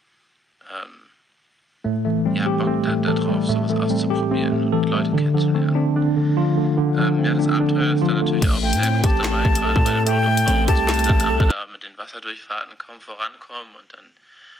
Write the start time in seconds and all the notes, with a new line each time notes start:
1.84 A2 A3
2.05 E3 A3
2.25 G3 C4
2.46 A3 G4
2.66 A3 C4
2.87 A2 A3
3.08 E3 A4
3.28 G3 A3
3.49 A2 A3
3.69 E3 A3
3.90 G3 C4
4.10 A3 G4
4.31 A3 C4
4.52 A2 A3
4.72 E3 A4
4.93 G3 A3
5.13 D3
5.34 D3 F3
5.54 A3 C4
5.75 C4 D4
5.96 D3 D4
6.16 D3
6.37 F3 F4
6.57 D3 A3
6.78 D3
6.98 D3 F3
7.19 A3 C4
7.39 C4 D4
7.59 D3 D4
7.80 D3
8.01 F3 F4
8.21 D3 A3
8.42 A1 A3, kick, closed hi-hat, crash
8.63 A3 G5
8.73 A2, closed hi-hat
8.83 C4, closed hi-hat
9.04 A1 G4 A5, kick, closed hi-hat
9.24 A3, snare, clap
9.45 A1 A3, kick
9.55 closed hi-hat
9.65 B1 A4
9.76 A2, kick
9.86 A3, closed hi-hat
10.06 A3 G5, closed hi-hat
10.27 A3
10.37 closed hi-hat
10.47 A1 C4, closed hi-hat
10.68 C2 G4 A5, kick, closed hi-hat
10.88 A3, snare, clap, closed hi-hat
10.94 closed hi-hat
10.99 closed hi-hat
11.04 closed hi-hat
11.09 A1 A3, kick
11.20 closed hi-hat
11.30 C2 A4
11.40 A1, kick